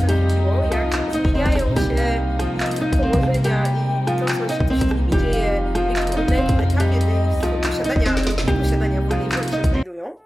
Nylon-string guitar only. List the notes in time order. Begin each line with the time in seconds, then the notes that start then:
0.09 G3 G4
0.72 F3 F4
1.14 D#4 D#5
1.35 C4 C5
1.76 G3 G4
2.39 F3 F4
2.81 D#4 D#5
3.03 C4 C5
3.45 G3 G4
4.07 F3 F4
4.49 D#4 D#5
4.70 C4 C5
5.13 G3 G4
5.75 F3 F4
6.17 D#4 D#5
6.38 C4 C5
6.80 G3 G4
7.43 F3 F4
7.85 D#4 D#5
8.06 C4 C5
8.48 G3 G4
9.11 F3 F4
9.52 D#4 D#5
9.74 C4 C5